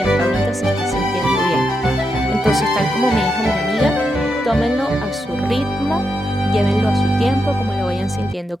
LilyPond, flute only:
\new Staff \with { instrumentName = "Flute" } { \time 4/4 \key g \major \tempo 4 = 86 b'16 c''16 d''8 d''16 fis''16 g''8 b''16 a''8 g''16 fis''16 e''16 fis''8 | g''16 a''16 g''8 fis''8 e''8 d''16 c''16 b'8 d''4 | g''1 | }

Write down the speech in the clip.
hasta ahorita se está sintiendo bien. Entonces, tal como me dijo mi amiga, tómenlo a su ritmo, llévenlo a su tiempo, como lo vayan sintiendo